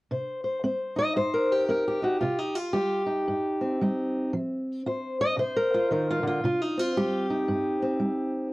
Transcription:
steel-string acoustic guitar
0.11 C3 C5
0.44 C5
0.64 C4 C5
0.96 D#4 D#5
1.16 G2 C5
1.34 A#4
1.52 G4
1.69 C4 A#4
1.88 G4
2.02 D#4 F#4
2.21 C3 F4
2.39 D#4
2.55 F4
2.73 G3 G4
3.07 D#4
3.28 G2
3.61 C4
3.82 G3 D#4
4.33 F3
4.87 F4 C5
5.21 D#5
5.37 C3 C5
5.56 A#4
5.74 F4
5.91 D#3 A#4
6.10 F4
6.23 D3
6.27 F4
6.44 C3 F4
6.61 D#4
6.77 C4 F4
6.97 G3 G4
7.30 D#4
7.48 G2
7.82 C4
8.00 G3

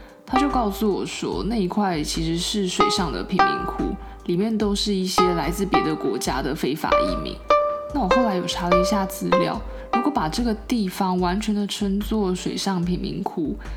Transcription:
shamisen
Already playing: C5
0.36 G4
2.80 G#4
3.39 G4
5.18 G#4
5.74 G4
6.92 D5
7.06 D#5
7.50 D5
8.11 C5
8.72 D5
9.32 C5
9.93 G4

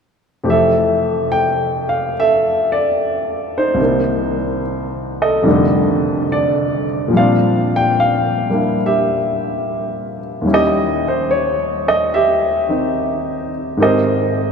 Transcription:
grand piano
0.44 F2 C3 E3 A3 G4
0.50 A4 E5
1.32 G5
1.89 F5
2.20 A4 E5
2.72 D5
3.58 D#4 C5
3.74 C2 C3
3.80 D#3 A#3
3.85 D#4
5.22 A4 D#5
5.42 F2 C3 D#3 G3
5.47 D3 A3
6.32 D5
7.08 A#2 F3
7.13 G3 C4
7.17 D4 D5 F5
7.76 G5
8.00 F5
8.50 G3 A#3 D4 E4
8.86 G4 E5
10.42 D#2 D#3 G3
10.47 C#4 E4
10.53 G4 D#5
11.08 C5
11.31 C#5
11.88 D#5
12.14 G4 E5
12.69 D#3 C4 D#4
13.77 G#2 D#3 C4 G4
13.81 A#4 C5 D#5

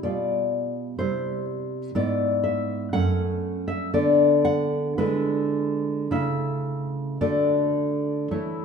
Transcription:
nylon-string guitar
0.03 B2 G3 F4 D5
0.99 C3 G3 E4 C5
1.95 G#2 B3 E4 D5
2.44 E5
2.93 F#2 A3 C#4 F#5
3.68 E5
3.94 D3 B3 D4 D5
4.45 F#5
4.98 D3 G#3 E4 B4
6.11 C#3 A3 E4 E5
7.21 D3 A3 F#4 D5
8.31 E3 A3 E4 C#5

